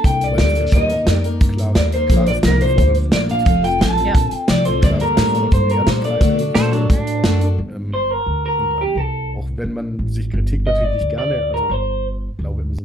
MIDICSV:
0, 0, Header, 1, 7, 480
1, 0, Start_track
1, 0, Key_signature, -2, "minor"
1, 0, Tempo, 342857
1, 1018, Time_signature, 4, 2, 24, 8
1, 17900, End_track
2, 0, Start_track
2, 0, Title_t, "Clean electric guitar"
2, 0, Program_c, 0, 27
2, 75, Note_on_c, 0, 79, 96
2, 314, Note_off_c, 0, 79, 0
2, 334, Note_on_c, 0, 74, 84
2, 541, Note_off_c, 0, 74, 0
2, 564, Note_on_c, 0, 74, 78
2, 1021, Note_off_c, 0, 74, 0
2, 1027, Note_on_c, 0, 75, 80
2, 1517, Note_off_c, 0, 75, 0
2, 1517, Note_on_c, 0, 74, 80
2, 1692, Note_off_c, 0, 74, 0
2, 2467, Note_on_c, 0, 74, 86
2, 2537, Note_off_c, 0, 74, 0
2, 2712, Note_on_c, 0, 72, 74
2, 3183, Note_off_c, 0, 72, 0
2, 3188, Note_on_c, 0, 74, 90
2, 3258, Note_off_c, 0, 74, 0
2, 3434, Note_on_c, 0, 70, 77
2, 3649, Note_off_c, 0, 70, 0
2, 3666, Note_on_c, 0, 72, 93
2, 4108, Note_off_c, 0, 72, 0
2, 4385, Note_on_c, 0, 74, 87
2, 4455, Note_off_c, 0, 74, 0
2, 4634, Note_on_c, 0, 77, 87
2, 5072, Note_off_c, 0, 77, 0
2, 5101, Note_on_c, 0, 79, 100
2, 5332, Note_off_c, 0, 79, 0
2, 5338, Note_on_c, 0, 81, 99
2, 6080, Note_off_c, 0, 81, 0
2, 6080, Note_on_c, 0, 79, 99
2, 6301, Note_off_c, 0, 79, 0
2, 6307, Note_on_c, 0, 74, 94
2, 6513, Note_off_c, 0, 74, 0
2, 6513, Note_on_c, 0, 72, 82
2, 6768, Note_off_c, 0, 72, 0
2, 6774, Note_on_c, 0, 74, 96
2, 6844, Note_off_c, 0, 74, 0
2, 7017, Note_on_c, 0, 70, 89
2, 7684, Note_off_c, 0, 70, 0
2, 7748, Note_on_c, 0, 72, 94
2, 7987, Note_off_c, 0, 72, 0
2, 7994, Note_on_c, 0, 70, 81
2, 8229, Note_off_c, 0, 70, 0
2, 8229, Note_on_c, 0, 72, 84
2, 8462, Note_off_c, 0, 72, 0
2, 8468, Note_on_c, 0, 74, 71
2, 10082, Note_off_c, 0, 74, 0
2, 11109, Note_on_c, 0, 72, 83
2, 11352, Note_off_c, 0, 72, 0
2, 11352, Note_on_c, 0, 70, 88
2, 11823, Note_off_c, 0, 70, 0
2, 11840, Note_on_c, 0, 70, 82
2, 12320, Note_off_c, 0, 70, 0
2, 12335, Note_on_c, 0, 67, 62
2, 12565, Note_off_c, 0, 67, 0
2, 12565, Note_on_c, 0, 69, 70
2, 13029, Note_off_c, 0, 69, 0
2, 14933, Note_on_c, 0, 75, 91
2, 15172, Note_off_c, 0, 75, 0
2, 15172, Note_on_c, 0, 74, 94
2, 15641, Note_off_c, 0, 74, 0
2, 15658, Note_on_c, 0, 74, 90
2, 16150, Note_off_c, 0, 74, 0
2, 16155, Note_on_c, 0, 70, 64
2, 16398, Note_off_c, 0, 70, 0
2, 16398, Note_on_c, 0, 72, 74
2, 16866, Note_off_c, 0, 72, 0
2, 17900, End_track
3, 0, Start_track
3, 0, Title_t, "Pedal steel guitar"
3, 0, Program_c, 1, 26
3, 9165, Note_on_c, 1, 69, 82
3, 9174, Note_on_c, 1, 72, 96
3, 9399, Note_on_c, 1, 54, 73
3, 9405, Note_off_c, 1, 72, 0
3, 9408, Note_off_c, 1, 69, 0
3, 9416, Note_on_c, 1, 62, 82
3, 9627, Note_off_c, 1, 54, 0
3, 9639, Note_off_c, 1, 62, 0
3, 9656, Note_on_c, 1, 62, 91
3, 10468, Note_off_c, 1, 62, 0
3, 17900, End_track
4, 0, Start_track
4, 0, Title_t, "Steel-string acoustic guitar"
4, 0, Program_c, 2, 25
4, 0, Note_on_c, 2, 55, 46
4, 0, Note_on_c, 2, 58, 47
4, 0, Note_on_c, 2, 62, 53
4, 0, Note_on_c, 2, 69, 55
4, 533, Note_off_c, 2, 55, 0
4, 537, Note_off_c, 2, 69, 0
4, 548, Note_off_c, 2, 62, 0
4, 549, Note_on_c, 2, 55, 60
4, 557, Note_off_c, 2, 58, 0
4, 563, Note_on_c, 2, 58, 70
4, 584, Note_on_c, 2, 62, 70
4, 592, Note_on_c, 2, 69, 70
4, 765, Note_off_c, 2, 69, 0
4, 782, Note_on_c, 2, 69, 51
4, 784, Note_off_c, 2, 55, 0
4, 789, Note_off_c, 2, 62, 0
4, 790, Note_off_c, 2, 58, 0
4, 806, Note_on_c, 2, 62, 44
4, 816, Note_on_c, 2, 58, 46
4, 828, Note_on_c, 2, 55, 41
4, 1019, Note_off_c, 2, 55, 0
4, 1020, Note_off_c, 2, 69, 0
4, 1029, Note_off_c, 2, 58, 0
4, 1029, Note_on_c, 2, 51, 73
4, 1032, Note_off_c, 2, 62, 0
4, 1036, Note_on_c, 2, 55, 76
4, 1046, Note_on_c, 2, 58, 66
4, 1056, Note_on_c, 2, 63, 76
4, 1064, Note_on_c, 2, 70, 74
4, 1247, Note_off_c, 2, 70, 0
4, 1264, Note_off_c, 2, 51, 0
4, 1264, Note_on_c, 2, 70, 48
4, 1267, Note_off_c, 2, 55, 0
4, 1269, Note_off_c, 2, 63, 0
4, 1272, Note_off_c, 2, 58, 0
4, 1285, Note_on_c, 2, 63, 49
4, 1309, Note_on_c, 2, 58, 43
4, 1501, Note_off_c, 2, 70, 0
4, 1505, Note_on_c, 2, 55, 63
4, 1508, Note_off_c, 2, 58, 0
4, 1512, Note_off_c, 2, 63, 0
4, 1524, Note_on_c, 2, 58, 59
4, 1533, Note_on_c, 2, 63, 68
4, 1552, Note_on_c, 2, 70, 68
4, 1735, Note_off_c, 2, 70, 0
4, 1742, Note_off_c, 2, 55, 0
4, 1751, Note_off_c, 2, 58, 0
4, 1752, Note_on_c, 2, 70, 58
4, 1755, Note_off_c, 2, 63, 0
4, 1778, Note_on_c, 2, 63, 60
4, 1791, Note_on_c, 2, 58, 48
4, 2458, Note_on_c, 2, 55, 59
4, 2461, Note_off_c, 2, 58, 0
4, 2464, Note_off_c, 2, 70, 0
4, 2478, Note_off_c, 2, 63, 0
4, 2478, Note_on_c, 2, 58, 68
4, 2492, Note_on_c, 2, 63, 67
4, 2502, Note_on_c, 2, 70, 67
4, 2688, Note_off_c, 2, 70, 0
4, 2698, Note_off_c, 2, 55, 0
4, 2705, Note_on_c, 2, 70, 52
4, 2708, Note_off_c, 2, 58, 0
4, 2715, Note_off_c, 2, 63, 0
4, 2733, Note_on_c, 2, 63, 46
4, 2751, Note_on_c, 2, 58, 42
4, 2938, Note_on_c, 2, 46, 66
4, 2941, Note_off_c, 2, 70, 0
4, 2942, Note_on_c, 2, 50, 68
4, 2944, Note_off_c, 2, 58, 0
4, 2950, Note_on_c, 2, 53, 72
4, 2955, Note_off_c, 2, 63, 0
4, 2960, Note_on_c, 2, 58, 76
4, 2965, Note_on_c, 2, 62, 71
4, 2970, Note_on_c, 2, 70, 69
4, 3150, Note_off_c, 2, 70, 0
4, 3167, Note_on_c, 2, 70, 48
4, 3175, Note_off_c, 2, 62, 0
4, 3178, Note_off_c, 2, 46, 0
4, 3179, Note_off_c, 2, 50, 0
4, 3180, Note_off_c, 2, 58, 0
4, 3183, Note_off_c, 2, 53, 0
4, 3192, Note_on_c, 2, 62, 49
4, 3197, Note_on_c, 2, 58, 45
4, 3216, Note_on_c, 2, 53, 39
4, 3388, Note_off_c, 2, 53, 0
4, 3405, Note_on_c, 2, 53, 55
4, 3412, Note_off_c, 2, 70, 0
4, 3416, Note_off_c, 2, 58, 0
4, 3425, Note_off_c, 2, 62, 0
4, 3433, Note_on_c, 2, 58, 65
4, 3445, Note_on_c, 2, 62, 65
4, 3458, Note_on_c, 2, 70, 69
4, 3633, Note_off_c, 2, 70, 0
4, 3650, Note_on_c, 2, 70, 52
4, 3651, Note_off_c, 2, 53, 0
4, 3655, Note_off_c, 2, 62, 0
4, 3662, Note_off_c, 2, 58, 0
4, 3672, Note_on_c, 2, 62, 55
4, 3679, Note_on_c, 2, 58, 45
4, 3686, Note_on_c, 2, 53, 46
4, 4350, Note_off_c, 2, 53, 0
4, 4367, Note_on_c, 2, 53, 58
4, 4370, Note_off_c, 2, 58, 0
4, 4373, Note_off_c, 2, 70, 0
4, 4384, Note_off_c, 2, 62, 0
4, 4387, Note_on_c, 2, 58, 66
4, 4398, Note_on_c, 2, 62, 70
4, 4409, Note_on_c, 2, 70, 64
4, 4581, Note_off_c, 2, 70, 0
4, 4598, Note_off_c, 2, 62, 0
4, 4598, Note_on_c, 2, 70, 47
4, 4610, Note_off_c, 2, 58, 0
4, 4611, Note_off_c, 2, 53, 0
4, 4615, Note_on_c, 2, 62, 44
4, 4626, Note_on_c, 2, 58, 47
4, 4641, Note_on_c, 2, 53, 37
4, 4814, Note_off_c, 2, 53, 0
4, 4830, Note_on_c, 2, 53, 70
4, 4831, Note_off_c, 2, 58, 0
4, 4836, Note_on_c, 2, 60, 72
4, 4844, Note_off_c, 2, 62, 0
4, 4847, Note_off_c, 2, 70, 0
4, 4850, Note_on_c, 2, 65, 83
4, 4862, Note_on_c, 2, 69, 71
4, 5059, Note_off_c, 2, 69, 0
4, 5076, Note_on_c, 2, 69, 54
4, 5083, Note_off_c, 2, 53, 0
4, 5083, Note_off_c, 2, 65, 0
4, 5086, Note_off_c, 2, 60, 0
4, 5100, Note_on_c, 2, 65, 49
4, 5119, Note_on_c, 2, 60, 45
4, 5300, Note_on_c, 2, 53, 59
4, 5305, Note_off_c, 2, 60, 0
4, 5316, Note_off_c, 2, 65, 0
4, 5321, Note_on_c, 2, 60, 57
4, 5325, Note_off_c, 2, 69, 0
4, 5332, Note_on_c, 2, 65, 72
4, 5351, Note_on_c, 2, 69, 71
4, 5541, Note_off_c, 2, 69, 0
4, 5557, Note_off_c, 2, 53, 0
4, 5557, Note_on_c, 2, 69, 54
4, 5568, Note_off_c, 2, 60, 0
4, 5568, Note_off_c, 2, 65, 0
4, 5585, Note_on_c, 2, 65, 49
4, 5593, Note_on_c, 2, 60, 43
4, 6268, Note_off_c, 2, 60, 0
4, 6268, Note_on_c, 2, 53, 69
4, 6284, Note_on_c, 2, 60, 67
4, 6285, Note_off_c, 2, 65, 0
4, 6302, Note_on_c, 2, 65, 66
4, 6310, Note_off_c, 2, 69, 0
4, 6316, Note_on_c, 2, 69, 68
4, 6503, Note_off_c, 2, 69, 0
4, 6519, Note_off_c, 2, 65, 0
4, 6519, Note_on_c, 2, 69, 53
4, 6521, Note_off_c, 2, 53, 0
4, 6529, Note_off_c, 2, 60, 0
4, 6536, Note_on_c, 2, 65, 50
4, 6557, Note_on_c, 2, 60, 40
4, 6749, Note_on_c, 2, 43, 71
4, 6762, Note_on_c, 2, 50, 75
4, 6766, Note_off_c, 2, 69, 0
4, 6768, Note_on_c, 2, 55, 76
4, 6769, Note_off_c, 2, 60, 0
4, 6774, Note_off_c, 2, 65, 0
4, 6774, Note_on_c, 2, 58, 78
4, 6782, Note_on_c, 2, 62, 78
4, 6789, Note_on_c, 2, 69, 89
4, 6970, Note_off_c, 2, 69, 0
4, 6987, Note_on_c, 2, 69, 51
4, 6994, Note_off_c, 2, 62, 0
4, 7001, Note_off_c, 2, 43, 0
4, 7003, Note_off_c, 2, 58, 0
4, 7008, Note_off_c, 2, 50, 0
4, 7011, Note_off_c, 2, 55, 0
4, 7011, Note_on_c, 2, 62, 51
4, 7020, Note_on_c, 2, 58, 43
4, 7036, Note_on_c, 2, 55, 46
4, 7217, Note_off_c, 2, 55, 0
4, 7234, Note_on_c, 2, 55, 61
4, 7236, Note_off_c, 2, 58, 0
4, 7240, Note_off_c, 2, 69, 0
4, 7247, Note_off_c, 2, 62, 0
4, 7253, Note_on_c, 2, 58, 57
4, 7264, Note_on_c, 2, 62, 66
4, 7278, Note_on_c, 2, 69, 65
4, 7447, Note_off_c, 2, 69, 0
4, 7463, Note_off_c, 2, 62, 0
4, 7464, Note_on_c, 2, 69, 59
4, 7479, Note_on_c, 2, 62, 47
4, 7483, Note_off_c, 2, 55, 0
4, 7485, Note_off_c, 2, 58, 0
4, 7502, Note_on_c, 2, 58, 50
4, 7511, Note_on_c, 2, 55, 42
4, 8191, Note_off_c, 2, 55, 0
4, 8197, Note_off_c, 2, 69, 0
4, 8208, Note_on_c, 2, 55, 62
4, 8216, Note_off_c, 2, 58, 0
4, 8230, Note_off_c, 2, 62, 0
4, 8231, Note_on_c, 2, 58, 65
4, 8236, Note_on_c, 2, 62, 76
4, 8256, Note_on_c, 2, 69, 72
4, 8448, Note_off_c, 2, 69, 0
4, 8450, Note_off_c, 2, 55, 0
4, 8461, Note_off_c, 2, 58, 0
4, 8463, Note_off_c, 2, 62, 0
4, 8465, Note_on_c, 2, 69, 52
4, 8478, Note_on_c, 2, 62, 51
4, 8497, Note_on_c, 2, 58, 45
4, 8506, Note_on_c, 2, 55, 44
4, 8691, Note_off_c, 2, 62, 0
4, 8691, Note_on_c, 2, 50, 66
4, 8694, Note_off_c, 2, 55, 0
4, 8698, Note_off_c, 2, 69, 0
4, 8699, Note_on_c, 2, 57, 75
4, 8702, Note_off_c, 2, 58, 0
4, 8708, Note_on_c, 2, 62, 72
4, 8721, Note_on_c, 2, 66, 74
4, 8723, Note_on_c, 2, 69, 74
4, 8918, Note_off_c, 2, 69, 0
4, 8930, Note_off_c, 2, 50, 0
4, 8935, Note_off_c, 2, 57, 0
4, 8935, Note_on_c, 2, 69, 51
4, 8938, Note_off_c, 2, 66, 0
4, 8939, Note_off_c, 2, 62, 0
4, 8955, Note_on_c, 2, 66, 46
4, 8979, Note_on_c, 2, 62, 44
4, 9168, Note_off_c, 2, 62, 0
4, 9171, Note_on_c, 2, 57, 69
4, 9173, Note_off_c, 2, 69, 0
4, 9183, Note_off_c, 2, 66, 0
4, 9185, Note_on_c, 2, 62, 74
4, 9208, Note_on_c, 2, 66, 72
4, 9219, Note_on_c, 2, 69, 74
4, 9403, Note_off_c, 2, 69, 0
4, 9411, Note_off_c, 2, 57, 0
4, 9418, Note_off_c, 2, 62, 0
4, 9419, Note_on_c, 2, 69, 60
4, 9426, Note_off_c, 2, 66, 0
4, 9443, Note_on_c, 2, 66, 58
4, 9467, Note_on_c, 2, 62, 49
4, 10134, Note_off_c, 2, 69, 0
4, 10145, Note_off_c, 2, 62, 0
4, 10146, Note_off_c, 2, 66, 0
4, 10150, Note_on_c, 2, 57, 71
4, 10162, Note_on_c, 2, 62, 74
4, 10174, Note_on_c, 2, 66, 68
4, 10191, Note_on_c, 2, 69, 82
4, 10355, Note_off_c, 2, 69, 0
4, 10372, Note_on_c, 2, 69, 57
4, 10379, Note_off_c, 2, 66, 0
4, 10380, Note_off_c, 2, 57, 0
4, 10386, Note_off_c, 2, 62, 0
4, 10396, Note_on_c, 2, 66, 57
4, 10415, Note_on_c, 2, 62, 44
4, 10611, Note_off_c, 2, 69, 0
4, 10623, Note_off_c, 2, 66, 0
4, 10632, Note_off_c, 2, 62, 0
4, 17900, End_track
5, 0, Start_track
5, 0, Title_t, "Upright bass"
5, 0, Program_c, 3, 32
5, 63, Note_on_c, 3, 36, 86
5, 526, Note_off_c, 3, 36, 0
5, 545, Note_on_c, 3, 38, 86
5, 1007, Note_off_c, 3, 38, 0
5, 1016, Note_on_c, 3, 39, 79
5, 1482, Note_off_c, 3, 39, 0
5, 1495, Note_on_c, 3, 41, 91
5, 1962, Note_off_c, 3, 41, 0
5, 1978, Note_on_c, 3, 43, 86
5, 2443, Note_off_c, 3, 43, 0
5, 2456, Note_on_c, 3, 39, 84
5, 2922, Note_off_c, 3, 39, 0
5, 2940, Note_on_c, 3, 34, 81
5, 3404, Note_off_c, 3, 34, 0
5, 3416, Note_on_c, 3, 36, 86
5, 3882, Note_off_c, 3, 36, 0
5, 3897, Note_on_c, 3, 38, 88
5, 4362, Note_off_c, 3, 38, 0
5, 4371, Note_on_c, 3, 34, 90
5, 4839, Note_off_c, 3, 34, 0
5, 4854, Note_on_c, 3, 29, 80
5, 5320, Note_off_c, 3, 29, 0
5, 5338, Note_on_c, 3, 33, 99
5, 5794, Note_off_c, 3, 33, 0
5, 5803, Note_on_c, 3, 34, 89
5, 6031, Note_off_c, 3, 34, 0
5, 6284, Note_on_c, 3, 36, 84
5, 6745, Note_off_c, 3, 36, 0
5, 6753, Note_on_c, 3, 38, 80
5, 7228, Note_off_c, 3, 38, 0
5, 7249, Note_on_c, 3, 45, 95
5, 7716, Note_off_c, 3, 45, 0
5, 7725, Note_on_c, 3, 43, 93
5, 8193, Note_off_c, 3, 43, 0
5, 8214, Note_on_c, 3, 46, 91
5, 8678, Note_off_c, 3, 46, 0
5, 8697, Note_on_c, 3, 50, 83
5, 9154, Note_off_c, 3, 50, 0
5, 9163, Note_on_c, 3, 46, 99
5, 9632, Note_off_c, 3, 46, 0
5, 9661, Note_on_c, 3, 45, 85
5, 10121, Note_off_c, 3, 45, 0
5, 10132, Note_on_c, 3, 42, 88
5, 10597, Note_off_c, 3, 42, 0
5, 10617, Note_on_c, 3, 31, 75
5, 11421, Note_off_c, 3, 31, 0
5, 11569, Note_on_c, 3, 38, 69
5, 12377, Note_off_c, 3, 38, 0
5, 12531, Note_on_c, 3, 36, 70
5, 13339, Note_off_c, 3, 36, 0
5, 13493, Note_on_c, 3, 34, 74
5, 13901, Note_off_c, 3, 34, 0
5, 13983, Note_on_c, 3, 33, 71
5, 14388, Note_off_c, 3, 33, 0
5, 14469, Note_on_c, 3, 31, 82
5, 15270, Note_off_c, 3, 31, 0
5, 15410, Note_on_c, 3, 38, 74
5, 16219, Note_off_c, 3, 38, 0
5, 16373, Note_on_c, 3, 31, 74
5, 17180, Note_off_c, 3, 31, 0
5, 17343, Note_on_c, 3, 38, 69
5, 17900, Note_off_c, 3, 38, 0
5, 17900, End_track
6, 0, Start_track
6, 0, Title_t, "Muted upright bass strokes"
6, 6047, Note_on_c, 9, 29, 42
6, 6187, Note_off_c, 9, 29, 0
6, 17900, End_track
7, 0, Start_track
7, 0, Title_t, "Drums"
7, 60, Note_on_c, 9, 36, 102
7, 66, Note_on_c, 9, 42, 76
7, 200, Note_off_c, 9, 36, 0
7, 206, Note_off_c, 9, 42, 0
7, 296, Note_on_c, 9, 42, 61
7, 436, Note_off_c, 9, 42, 0
7, 533, Note_on_c, 9, 38, 105
7, 533, Note_on_c, 9, 42, 78
7, 673, Note_off_c, 9, 38, 0
7, 673, Note_off_c, 9, 42, 0
7, 774, Note_on_c, 9, 42, 55
7, 914, Note_off_c, 9, 42, 0
7, 1002, Note_on_c, 9, 42, 81
7, 1012, Note_on_c, 9, 36, 108
7, 1142, Note_off_c, 9, 42, 0
7, 1152, Note_off_c, 9, 36, 0
7, 1254, Note_on_c, 9, 42, 55
7, 1394, Note_off_c, 9, 42, 0
7, 1493, Note_on_c, 9, 38, 103
7, 1493, Note_on_c, 9, 42, 86
7, 1633, Note_off_c, 9, 38, 0
7, 1633, Note_off_c, 9, 42, 0
7, 1739, Note_on_c, 9, 42, 53
7, 1879, Note_off_c, 9, 42, 0
7, 1971, Note_on_c, 9, 42, 81
7, 1974, Note_on_c, 9, 36, 103
7, 2111, Note_off_c, 9, 42, 0
7, 2114, Note_off_c, 9, 36, 0
7, 2217, Note_on_c, 9, 42, 67
7, 2357, Note_off_c, 9, 42, 0
7, 2453, Note_on_c, 9, 38, 115
7, 2453, Note_on_c, 9, 42, 87
7, 2593, Note_off_c, 9, 38, 0
7, 2593, Note_off_c, 9, 42, 0
7, 2693, Note_on_c, 9, 42, 59
7, 2833, Note_off_c, 9, 42, 0
7, 2935, Note_on_c, 9, 36, 104
7, 2939, Note_on_c, 9, 42, 90
7, 3075, Note_off_c, 9, 36, 0
7, 3079, Note_off_c, 9, 42, 0
7, 3171, Note_on_c, 9, 42, 63
7, 3311, Note_off_c, 9, 42, 0
7, 3403, Note_on_c, 9, 38, 109
7, 3403, Note_on_c, 9, 42, 91
7, 3543, Note_off_c, 9, 38, 0
7, 3543, Note_off_c, 9, 42, 0
7, 3651, Note_on_c, 9, 42, 53
7, 3791, Note_off_c, 9, 42, 0
7, 3893, Note_on_c, 9, 36, 107
7, 3898, Note_on_c, 9, 42, 80
7, 4033, Note_off_c, 9, 36, 0
7, 4038, Note_off_c, 9, 42, 0
7, 4126, Note_on_c, 9, 42, 60
7, 4266, Note_off_c, 9, 42, 0
7, 4364, Note_on_c, 9, 38, 112
7, 4364, Note_on_c, 9, 42, 86
7, 4504, Note_off_c, 9, 38, 0
7, 4504, Note_off_c, 9, 42, 0
7, 4612, Note_on_c, 9, 42, 55
7, 4752, Note_off_c, 9, 42, 0
7, 4847, Note_on_c, 9, 36, 113
7, 4848, Note_on_c, 9, 42, 75
7, 4987, Note_off_c, 9, 36, 0
7, 4988, Note_off_c, 9, 42, 0
7, 5099, Note_on_c, 9, 42, 56
7, 5239, Note_off_c, 9, 42, 0
7, 5336, Note_on_c, 9, 38, 107
7, 5336, Note_on_c, 9, 42, 82
7, 5476, Note_off_c, 9, 38, 0
7, 5476, Note_off_c, 9, 42, 0
7, 5567, Note_on_c, 9, 42, 52
7, 5707, Note_off_c, 9, 42, 0
7, 5805, Note_on_c, 9, 36, 112
7, 5810, Note_on_c, 9, 42, 83
7, 5945, Note_off_c, 9, 36, 0
7, 5950, Note_off_c, 9, 42, 0
7, 6038, Note_on_c, 9, 42, 66
7, 6178, Note_off_c, 9, 42, 0
7, 6272, Note_on_c, 9, 38, 115
7, 6272, Note_on_c, 9, 42, 91
7, 6412, Note_off_c, 9, 38, 0
7, 6412, Note_off_c, 9, 42, 0
7, 6512, Note_on_c, 9, 42, 60
7, 6652, Note_off_c, 9, 42, 0
7, 6754, Note_on_c, 9, 42, 88
7, 6760, Note_on_c, 9, 36, 119
7, 6894, Note_off_c, 9, 42, 0
7, 6900, Note_off_c, 9, 36, 0
7, 6999, Note_on_c, 9, 42, 68
7, 7139, Note_off_c, 9, 42, 0
7, 7240, Note_on_c, 9, 38, 112
7, 7240, Note_on_c, 9, 42, 89
7, 7380, Note_off_c, 9, 38, 0
7, 7380, Note_off_c, 9, 42, 0
7, 7486, Note_on_c, 9, 42, 57
7, 7626, Note_off_c, 9, 42, 0
7, 7727, Note_on_c, 9, 36, 107
7, 7727, Note_on_c, 9, 42, 87
7, 7867, Note_off_c, 9, 36, 0
7, 7867, Note_off_c, 9, 42, 0
7, 7974, Note_on_c, 9, 42, 60
7, 8114, Note_off_c, 9, 42, 0
7, 8214, Note_on_c, 9, 38, 114
7, 8214, Note_on_c, 9, 42, 83
7, 8354, Note_off_c, 9, 38, 0
7, 8354, Note_off_c, 9, 42, 0
7, 8457, Note_on_c, 9, 42, 55
7, 8597, Note_off_c, 9, 42, 0
7, 8692, Note_on_c, 9, 42, 81
7, 8693, Note_on_c, 9, 36, 107
7, 8832, Note_off_c, 9, 42, 0
7, 8833, Note_off_c, 9, 36, 0
7, 8942, Note_on_c, 9, 42, 60
7, 9082, Note_off_c, 9, 42, 0
7, 9174, Note_on_c, 9, 38, 110
7, 9174, Note_on_c, 9, 42, 86
7, 9314, Note_off_c, 9, 38, 0
7, 9314, Note_off_c, 9, 42, 0
7, 9422, Note_on_c, 9, 42, 53
7, 9562, Note_off_c, 9, 42, 0
7, 9657, Note_on_c, 9, 36, 105
7, 9661, Note_on_c, 9, 42, 80
7, 9797, Note_off_c, 9, 36, 0
7, 9801, Note_off_c, 9, 42, 0
7, 9901, Note_on_c, 9, 42, 65
7, 10041, Note_off_c, 9, 42, 0
7, 10133, Note_on_c, 9, 38, 111
7, 10133, Note_on_c, 9, 42, 84
7, 10273, Note_off_c, 9, 38, 0
7, 10273, Note_off_c, 9, 42, 0
7, 10377, Note_on_c, 9, 42, 57
7, 10517, Note_off_c, 9, 42, 0
7, 17900, End_track
0, 0, End_of_file